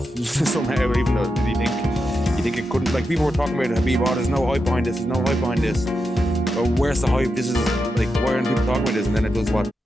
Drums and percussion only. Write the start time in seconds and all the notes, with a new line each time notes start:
0.05 closed hi-hat
0.17 closed hi-hat
0.35 closed hi-hat
0.46 snare, clap, closed hi-hat
0.64 closed hi-hat
0.76 kick, closed hi-hat
0.94 kick, closed hi-hat
1.06 kick, closed hi-hat
1.24 closed hi-hat
1.36 kick, snare, closed hi-hat
1.55 closed hi-hat
1.66 snare, clap, closed hi-hat
1.84 kick, closed hi-hat
1.96 kick, closed hi-hat
2.14 closed hi-hat
2.26 kick, closed hi-hat, crash
2.44 closed hi-hat
2.56 closed hi-hat
2.74 closed hi-hat
2.86 snare, clap, closed hi-hat
3.04 closed hi-hat
3.16 kick, open hi-hat
3.34 kick, closed hi-hat
3.46 closed hi-hat
3.64 closed hi-hat
3.76 kick, snare, closed hi-hat
3.94 closed hi-hat
4.06 snare, clap, closed hi-hat
4.24 closed hi-hat
4.36 kick, closed hi-hat
4.55 closed hi-hat
4.66 closed hi-hat
4.85 closed hi-hat
4.97 closed hi-hat
5.14 closed hi-hat
5.26 snare, clap, closed hi-hat
5.45 closed hi-hat
5.57 kick, open hi-hat
5.74 kick, closed hi-hat
5.87 closed hi-hat
6.05 closed hi-hat
6.17 kick, snare, closed hi-hat
6.35 closed hi-hat
6.47 snare, clap, closed hi-hat
6.65 closed hi-hat
6.77 kick, closed hi-hat
6.95 closed hi-hat
7.07 kick, closed hi-hat
7.25 closed hi-hat
7.37 closed hi-hat
7.55 closed hi-hat
7.66 snare, clap, closed hi-hat
7.85 closed hi-hat
7.97 kick, open hi-hat
8.15 kick, closed hi-hat
8.27 closed hi-hat
8.45 closed hi-hat
8.57 kick, snare, closed hi-hat
8.75 closed hi-hat
8.86 snare, clap, closed hi-hat
9.05 closed hi-hat
9.17 kick, closed hi-hat
9.35 closed hi-hat
9.47 closed hi-hat
9.65 closed hi-hat